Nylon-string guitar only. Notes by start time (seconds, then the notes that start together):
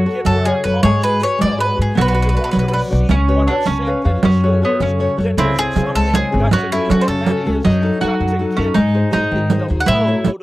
0.06 F#4 A4 C#5
0.26 C#3
0.46 F#4 A4 C#5
0.65 F#4 A4 C#5
0.83 G#3
1.03 F#4 G#4 B4
1.21 F#4 G#4 B4
1.38 G#3
1.58 F#4 G#4 B4
1.76 F#4 G#4 B4
1.95 B3
2.14 F#4 B4 D5
2.33 F#4 B4 D5
2.52 F#3
2.73 F#4 B4 D5
2.90 F#4 B4 D5
3.09 C#4
3.28 F#4 B4 C#5
3.49 F#4 B4 C#5
3.67 C#4
3.87 B4 C#5 F5
4.04 B4 C#5 F5
4.24 F#3
4.43 F#4 A4 C#5
4.62 F#4 A4 C#5
4.80 C#3
4.99 F#4 A4 C#5
5.17 F#4 A4 C#5
5.38 C#3
5.58 C#3 E4 G#4
5.77 C#3 E4 G#4
5.96 G#3
6.14 C#3 E4 G#4
6.32 C#4 E4 G#4
6.53 F#3
6.72 C#4 F#4 A4
6.89 C#4 F#4 A4
7.11 C#3
7.28 C#4 F#4 A4
7.45 C#4 F#4 A4
7.65 F#3
7.82 D#4 F#4 A4
8.00 D#4 F#4 A4
8.21 F#3
8.39 D#4 F#4 A4
8.58 D#4 F#4 A4
8.75 G#3
8.94 D#4 G#4 C5
9.12 D#4 G#4 C5
9.32 D#3
9.51 D#4 G#4 C5
9.70 D#4 G#4 C5
9.89 A3
10.07 E4 A4 C#5
10.26 E4 A4 C#5